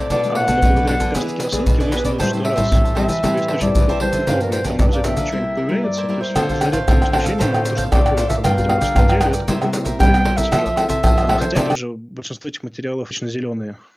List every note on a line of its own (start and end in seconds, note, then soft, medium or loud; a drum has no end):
0.10 0.60 B2 soft
0.10 0.44 B2 medium
0.10 0.18 A3 soft
0.10 0.34 D4 medium
0.10 0.19 D4 medium
0.10 0.19 F#4 medium
0.10 0.35 A4 medium
0.10 0.35 B4 medium
0.10 0.35 D5 medium
0.10 0.35 D5 loud
0.10 pandeiro medium
0.10 maracas medium
0.10 surdo medium
0.24 0.46 A3 medium
0.24 0.46 D4 soft
0.24 0.46 F#4 medium
0.24 pandeiro soft
0.24 maracas soft
0.35 0.46 D4 soft
0.35 0.47 A4 soft
0.35 0.47 B4 soft
0.35 0.47 D5 medium
0.35 0.85 F#5 loud
0.35 pandeiro medium
0.48 0.60 B2 medium
0.48 0.84 A3 medium
0.48 0.58 D4 medium
0.48 0.84 D4 medium
0.48 0.84 F#4 medium
0.48 0.58 A4 medium
0.48 0.58 B4 medium
0.48 0.58 D5 medium
0.48 pandeiro medium
0.48 maracas medium
0.48 surdo soft
0.62 1.12 F#2 medium
0.62 0.96 B2 medium
0.62 pandeiro medium
0.62 maracas medium
0.62 surdo loud
0.76 0.87 A4 soft
0.76 0.87 B4 soft
0.76 0.88 D5 soft
0.76 pandeiro soft
0.76 maracas soft
0.87 1.04 A3 medium
0.87 1.00 D4 medium
0.87 1.04 D4 medium
0.87 1.04 F#4 medium
0.87 1.00 A4 medium
0.87 0.99 B4 medium
0.87 0.98 D5 medium
0.87 1.13 F#5 medium
0.87 pandeiro medium
0.99 1.12 D3 medium
0.99 1.13 A4 soft
0.99 1.13 B4 soft
0.99 1.12 D5 soft
0.99 pandeiro medium
0.99 maracas medium
0.99 surdo soft
1.15 1.65 E3 soft
1.15 1.48 E3 medium
1.15 1.39 B3 soft
1.15 1.40 D4 medium
1.15 1.39 E4 medium
1.15 1.39 G#4 medium
1.15 1.40 G#4 medium
1.15 1.40 B4 medium
1.15 1.40 D5 medium
1.15 pandeiro medium
1.15 maracas medium
1.15 surdo medium
1.29 pandeiro soft
1.29 maracas soft
1.40 1.52 E4 soft
1.40 1.52 G#4 soft
1.40 1.51 B4 soft
1.40 1.51 D5 soft
1.40 pandeiro medium
1.40 maracas medium
1.52 1.64 E3 medium
1.52 1.88 B3 medium
1.52 1.88 D4 medium
1.52 1.88 G#4 medium
1.52 1.79 G#4 soft
1.52 1.78 B4 soft
1.52 1.78 D5 soft
1.52 pandeiro medium
1.52 maracas medium
1.52 surdo soft
1.66 1.89 B2 medium
1.66 2.17 B2 soft
1.66 pandeiro medium
1.66 maracas medium
1.66 surdo medium
1.80 1.89 E4 medium
1.80 1.89 G#4 medium
1.80 1.89 B4 medium
1.80 1.89 D5 medium
1.80 pandeiro soft
1.80 maracas soft
1.91 2.10 B3 soft
1.91 2.10 D4 soft
1.91 2.04 E4 medium
1.91 2.04 G#4 medium
1.91 2.10 G#4 medium
1.91 2.03 B4 medium
1.91 2.05 B4 medium
1.91 2.02 D5 medium
1.91 pandeiro medium
1.91 maracas medium
2.04 2.16 B2 medium
2.04 2.17 G#4 soft
2.04 2.17 B4 soft
2.04 2.17 D5 soft
2.04 2.11 D5 medium
2.04 pandeiro soft
2.04 maracas medium
2.04 surdo soft
2.18 2.52 A2 medium
2.18 2.69 A2 soft
2.18 2.28 G3 soft
2.18 2.29 C4 soft
2.18 2.29 E4 medium
2.18 2.42 G4 medium
2.18 2.43 C5 medium
2.18 2.32 C5 medium
2.18 2.43 E5 medium
2.18 2.44 A5 medium
2.18 pandeiro medium
2.18 maracas medium
2.18 surdo soft
2.33 2.54 G3 medium
2.33 2.55 C4 medium
2.33 2.55 E4 medium
2.33 pandeiro soft
2.33 maracas soft
2.43 2.54 G4 soft
2.43 2.54 C5 soft
2.43 2.55 E5 soft
2.43 2.94 E5 medium
2.43 2.55 A5 soft
2.43 pandeiro medium
2.55 2.68 A2 medium
2.55 2.92 G3 medium
2.55 2.93 C4 medium
2.55 2.93 E4 medium
2.55 2.66 G4 medium
2.55 2.66 C5 medium
2.55 2.66 E5 medium
2.55 2.66 A5 medium
2.55 pandeiro medium
2.55 maracas medium
2.55 surdo soft
2.72 3.05 A2 loud
2.72 3.21 E3 medium
2.72 pandeiro medium
2.72 maracas medium
2.72 surdo loud
2.84 2.95 C5 soft
2.84 2.95 E5 soft
2.84 2.95 A5 soft
2.84 pandeiro soft
2.84 maracas soft
2.95 3.12 G3 medium
2.95 3.12 C4 medium
2.95 3.12 E4 medium
2.95 3.08 G4 medium
2.95 3.08 C5 medium
2.95 3.08 E5 medium
2.95 3.59 E5 loud
2.95 3.07 A5 medium
2.95 pandeiro medium
3.08 3.21 E3 medium
3.08 3.22 C5 soft
3.08 3.21 E5 soft
3.08 3.21 A5 soft
3.08 pandeiro medium
3.08 maracas medium
3.08 surdo soft
3.23 3.73 A2 medium
3.23 3.63 E3 medium
3.23 3.58 G3 medium
3.23 3.58 C4 medium
3.23 3.58 E4 medium
3.23 3.47 G4 medium
3.23 3.48 C5 medium
3.23 3.49 E5 medium
3.23 3.49 A5 medium
3.23 pandeiro medium
3.23 maracas medium
3.23 surdo medium
3.37 pandeiro soft
3.37 maracas soft
3.48 3.61 G4 soft
3.48 3.61 C5 medium
3.48 3.60 E5 medium
3.48 3.59 A5 soft
3.48 pandeiro medium
3.60 3.73 A2 medium
3.60 3.97 G3 medium
3.60 3.97 C4 medium
3.60 3.97 E4 medium
3.60 3.87 C5 soft
3.60 3.98 D5 loud
3.60 3.87 E5 soft
3.60 3.86 A5 soft
3.60 pandeiro medium
3.60 maracas medium
3.60 surdo soft
3.75 4.25 E3 medium
3.75 3.98 E3 medium
3.75 pandeiro medium
3.75 maracas medium
3.75 surdo loud
3.89 3.98 G4 medium
3.89 3.98 C5 medium
3.89 3.98 E5 medium
3.89 3.98 A5 medium
3.89 pandeiro soft
3.89 maracas soft
3.89 surdo soft
4.00 4.25 G3 medium
4.00 4.25 C4 medium
4.00 4.26 E4 medium
4.00 4.13 G4 medium
4.00 4.13 C5 medium
4.00 4.38 C5 medium
4.00 4.12 E5 medium
4.00 4.11 A5 medium
4.00 pandeiro medium
4.12 4.25 D3 medium
4.12 4.26 C5 soft
4.12 4.26 E5 soft
4.12 4.25 A5 soft
4.12 pandeiro soft
4.12 maracas medium
4.12 surdo soft
4.27 4.77 G2 soft
4.27 4.61 G2 medium
4.27 4.36 F3 soft
4.27 4.37 A#3 soft
4.27 4.37 D4 medium
4.27 4.51 G4 medium
4.27 4.52 A#4 medium
4.27 4.52 D5 medium
4.27 4.53 F5 medium
4.27 pandeiro medium
4.27 maracas medium
4.27 surdo medium
4.40 4.62 F3 medium
4.40 4.63 A#3 medium
4.40 4.63 D4 medium
4.40 4.52 A#4 medium
4.40 pandeiro soft
4.40 maracas soft
4.52 4.64 G4 soft
4.52 4.64 A#4 medium
4.52 4.65 C5 medium
4.52 4.64 D5 soft
4.52 4.65 F5 soft
4.52 pandeiro medium
4.52 maracas medium
4.64 4.77 G2 medium
4.64 5.00 F3 medium
4.64 5.01 A#3 medium
4.64 5.01 D4 medium
4.64 4.75 G4 medium
4.64 4.75 A#4 medium
4.64 4.75 D5 medium
4.64 4.75 F5 medium
4.64 pandeiro medium
4.64 maracas medium
4.64 surdo soft
4.79 5.13 G2 medium
4.79 5.29 D3 medium
4.79 4.86 D5 medium
4.79 pandeiro medium
4.79 maracas medium
4.79 surdo medium
4.93 5.03 A#4 soft
4.93 5.04 D5 soft
4.93 5.06 D5 medium
4.93 5.05 F5 soft
4.93 pandeiro soft
4.93 maracas soft
5.04 5.27 F3 medium
5.04 5.27 A#3 medium
5.04 5.28 D4 medium
5.04 5.17 G4 medium
5.04 5.17 A#4 medium
5.04 5.17 D5 medium
5.04 5.83 E5 loud
5.04 5.15 F5 medium
5.04 pandeiro medium
5.04 maracas medium
5.17 5.29 D3 medium
5.17 5.30 A#4 soft
5.17 5.30 D5 soft
5.17 5.30 F5 soft
5.17 pandeiro medium
5.17 maracas medium
5.17 surdo soft
5.32 5.81 C3 medium
5.32 5.56 G3 soft
5.32 5.56 A#3 soft
5.32 5.55 E4 medium
5.32 5.57 E4 medium
5.32 5.56 A#4 medium
5.32 5.56 C5 medium
5.32 5.57 E5 medium
5.56 5.69 E4 soft
5.56 5.69 A#4 soft
5.56 5.68 C5 soft
5.56 5.67 E5 soft
5.69 6.05 G3 medium
5.69 6.05 A#3 medium
5.69 6.05 E4 medium
5.69 5.95 A#4 soft
5.69 5.95 C5 soft
5.69 5.95 E5 soft
5.84 6.33 G2 medium
5.84 6.23 D5 medium
5.97 6.06 E4 medium
5.97 6.06 A#4 medium
5.97 6.06 C5 medium
5.97 6.07 E5 medium
6.08 6.26 G3 medium
6.08 6.26 A#3 medium
6.08 6.21 E4 medium
6.08 6.26 E4 medium
6.08 6.21 A#4 medium
6.08 6.21 C5 medium
6.08 6.19 E5 medium
6.21 6.35 A#4 soft
6.21 6.73 C5 medium
6.21 6.34 C5 soft
6.21 6.34 E5 soft
6.35 6.85 D3 medium
6.35 6.69 D3 loud
6.35 6.45 C4 medium
6.35 6.48 D4 medium
6.35 6.45 F4 medium
6.35 6.48 A4 medium
6.35 6.45 A4 medium
6.35 6.48 C5 medium
6.35 6.48 F5 medium
6.35 pandeiro medium
6.35 tamborim medium
6.35 maracas medium
6.35 surdo medium
6.49 6.84 C4 medium
6.49 6.84 F4 medium
6.49 6.85 A4 medium
6.49 6.60 A4 soft
6.49 6.60 C5 soft
6.49 6.60 F5 soft
6.49 pandeiro soft
6.49 maracas soft
6.49 surdo soft
6.61 muted cavaquinho stroke soft
6.61 pandeiro medium
6.61 tamborim medium
6.61 maracas medium
6.73 6.85 A2 medium
6.73 6.99 A4 medium
6.73 6.99 C5 medium
6.73 7.28 C5 medium
6.73 6.99 F5 medium
6.73 pandeiro medium
6.73 maracas medium
6.73 surdo soft
6.87 7.37 A2 medium
6.87 7.32 D3 loud
6.87 7.10 C4 medium
6.87 7.10 F4 medium
6.87 7.10 A4 medium
6.87 pandeiro medium
6.87 tamborim medium
6.87 maracas medium
6.87 surdo loud
7.01 7.12 A4 soft
7.01 7.12 C5 soft
7.01 7.12 F5 soft
7.01 pandeiro soft
7.01 tamborim medium
7.01 maracas soft
7.12 7.38 C4 soft
7.12 7.25 D4 medium
7.12 7.38 F4 medium
7.12 7.24 A4 medium
7.12 7.39 A4 medium
7.12 7.23 C5 soft
7.12 7.23 F5 medium
7.12 pandeiro medium
7.12 tamborim medium
7.24 7.38 A4 medium
7.24 7.42 A4 medium
7.24 7.38 C5 medium
7.24 7.37 F5 medium
7.24 pandeiro medium
7.24 maracas medium
7.38 7.84 A2 loud
7.38 7.90 D3 medium
7.38 7.51 D4 medium
7.38 7.51 A4 medium
7.38 7.52 C5 medium
7.38 7.78 C5 medium
7.38 7.51 F5 medium
7.38 pandeiro medium
7.38 maracas medium
7.38 surdo medium
7.52 7.89 C4 medium
7.52 7.89 F4 medium
7.52 7.64 A4 soft
7.52 7.89 A4 medium
7.52 7.64 C5 soft
7.52 7.64 F5 soft
7.52 pandeiro soft
7.52 tamborim medium
7.52 maracas soft
7.64 muted cavaquinho stroke soft
7.64 pandeiro medium
7.64 maracas medium
7.76 7.90 A4 medium
7.76 7.90 C5 medium
7.76 7.84 C5 medium
7.76 7.90 F5 medium
7.76 pandeiro medium
7.76 maracas medium
7.76 surdo soft
7.91 8.36 A2 medium
7.91 8.41 A2 medium
7.91 8.27 C4 medium
7.91 8.15 D4 soft
7.91 8.27 F4 medium
7.91 8.16 A4 soft
7.91 8.27 A4 medium
7.91 8.17 C5 medium
7.91 8.28 D5 loud
7.91 8.17 F5 medium
7.91 pandeiro medium
7.91 tamborim medium
7.91 maracas medium
7.91 surdo loud
8.06 pandeiro soft
8.06 tamborim medium
8.06 maracas soft
8.17 8.29 D4 medium
8.17 8.29 A4 medium
8.17 8.28 C5 medium
8.17 8.27 F5 medium
8.17 pandeiro medium
8.17 maracas medium
8.28 8.52 D4 medium
8.28 8.52 F4 medium
8.28 8.43 A4 soft
8.28 8.53 A#4 medium
8.28 8.42 C5 soft
8.28 8.36 E5 medium
8.28 8.42 F5 soft
8.28 pandeiro medium
8.28 maracas medium
8.28 surdo soft
8.44 8.77 G2 loud
8.44 8.93 G3 medium
8.44 8.56 F4 medium
8.44 8.56 A#4 medium
8.44 8.56 D5 medium
8.44 9.44 F5 loud
8.44 8.56 G5 medium
8.44 pandeiro medium
8.44 tamborim medium
8.44 maracas medium
8.44 surdo medium
8.57 8.92 D4 medium
8.57 8.93 F4 medium
8.57 8.68 A#4 soft
8.57 8.93 A#4 medium
8.57 8.68 D5 soft
8.57 8.68 G5 soft
8.57 pandeiro soft
8.57 maracas soft
8.57 surdo soft
8.69 muted cavaquinho stroke soft
8.69 pandeiro medium
8.69 tamborim medium
8.81 8.93 D3 medium
8.81 9.08 A#4 soft
8.81 9.07 D5 medium
8.81 9.07 G5 medium
8.81 pandeiro medium
8.81 maracas medium
8.81 surdo soft
8.96 9.40 G2 loud
8.96 9.45 D3 medium
8.96 9.18 D4 medium
8.96 9.18 F4 medium
8.96 9.18 A#4 medium
8.96 pandeiro medium
8.96 tamborim medium
8.96 maracas medium
8.96 surdo loud
9.09 9.20 A#4 soft
9.09 9.21 D5 soft
9.09 9.21 G5 medium
9.09 pandeiro soft
9.09 tamborim medium
9.09 maracas soft
9.21 9.45 D4 medium
9.21 9.33 F4 soft
9.21 9.46 F4 medium
9.21 9.34 A#4 medium
9.21 9.46 A#4 medium
9.21 9.33 D5 soft
9.21 9.32 G5 medium
9.21 pandeiro medium
9.21 tamborim medium
9.21 maracas medium
9.33 9.47 A#4 soft
9.33 9.47 D5 medium
9.33 9.46 G5 medium
9.33 pandeiro medium
9.33 maracas medium
9.47 9.92 C3 loud
9.47 9.97 C3 medium
9.47 9.56 G3 medium
9.47 9.56 A#3 medium
9.47 9.60 E4 medium
9.47 9.56 E4 medium
9.47 9.60 A#4 medium
9.47 9.60 C5 medium
9.47 9.60 E5 medium
9.47 pandeiro medium
9.47 maracas medium
9.47 surdo medium
9.61 9.96 G3 medium
9.61 9.97 A#3 medium
9.61 9.97 E4 medium
9.61 9.72 A#4 soft
9.61 9.72 C5 soft
9.61 9.72 E5 soft
9.61 pandeiro soft
9.61 tamborim medium
9.61 maracas soft
9.73 muted cavaquinho stroke soft
9.73 pandeiro medium
9.73 maracas medium
9.85 9.98 A#4 medium
9.85 9.98 C5 medium
9.85 9.98 E5 medium
9.85 pandeiro medium
9.85 maracas medium
9.85 surdo soft
9.99 10.50 G2 medium
9.99 10.44 G3 medium
9.99 10.35 G3 medium
9.99 10.35 A#3 medium
9.99 10.23 E4 medium
9.99 10.35 E4 medium
9.99 10.24 A#4 medium
9.99 10.24 C5 soft
9.99 10.24 E5 medium
9.99 10.39 G5 loud
9.99 pandeiro medium
9.99 tamborim medium
9.99 maracas medium
9.99 surdo medium
10.14 pandeiro soft
10.14 tamborim medium
10.14 maracas soft
10.24 10.37 E4 medium
10.24 10.37 A#4 medium
10.24 10.36 C5 medium
10.24 10.35 E5 medium
10.24 pandeiro medium
10.36 10.60 C4 medium
10.36 10.60 E4 medium
10.36 10.61 A4 medium
10.36 10.50 A#4 soft
10.36 10.50 C5 soft
10.36 10.50 E5 medium
10.36 10.89 E5 medium
10.36 pandeiro medium
10.36 maracas medium
10.36 surdo soft
10.51 10.85 F3 loud
10.51 11.01 F3 medium
10.51 10.63 F4 medium
10.51 10.64 A4 medium
10.51 10.64 C5 medium
10.51 10.64 E5 medium
10.51 pandeiro medium
10.51 tamborim medium
10.51 maracas medium
10.51 surdo medium
10.65 10.76 A4 soft
10.65 10.76 C5 soft
10.65 10.76 E5 soft
10.65 pandeiro soft
10.65 maracas soft
10.65 surdo soft
10.76 11.26 C4 medium
10.76 11.26 E4 medium
10.76 11.26 A4 medium
10.76 muted cavaquinho stroke soft
10.76 pandeiro medium
10.76 tamborim medium
10.76 maracas medium
10.88 11.01 C3 medium
10.88 11.15 A4 soft
10.88 11.15 C5 medium
10.88 11.15 E5 medium
10.88 11.39 E5 loud
10.88 pandeiro medium
10.88 maracas medium
10.88 surdo soft
11.03 11.54 C3 medium
11.03 11.48 F3 loud
11.03 pandeiro medium
11.03 tamborim medium
11.03 maracas medium
11.03 surdo loud
11.17 11.27 A4 soft
11.17 11.28 C5 soft
11.17 11.28 E5 soft
11.17 pandeiro soft
11.17 tamborim medium
11.17 maracas soft
11.28 11.65 C4 medium
11.28 11.65 E4 medium
11.28 11.41 F4 medium
11.28 11.40 A4 medium
11.28 11.65 A4 medium
11.28 11.40 C5 medium
11.28 11.39 E5 medium
11.28 pandeiro medium
11.28 tamborim medium
11.40 11.54 A4 medium
11.40 11.54 C5 medium
11.40 11.54 C5 soft
11.40 11.54 E5 medium
11.40 pandeiro medium
11.40 maracas medium
11.55 11.75 C3 loud
11.55 11.75 F3 medium
11.55 11.67 F4 medium
11.55 11.68 A4 medium
11.55 11.68 C5 medium
11.55 11.75 D5 medium
11.55 11.67 E5 medium
11.55 pandeiro medium
11.55 maracas medium
11.55 surdo medium
11.69 11.75 C4 medium
11.69 11.75 E4 medium
11.69 11.75 A4 soft
11.69 11.75 A4 medium
11.69 11.75 C5 soft
11.69 11.75 E5 soft
11.69 pandeiro soft
11.69 tamborim medium
11.69 maracas soft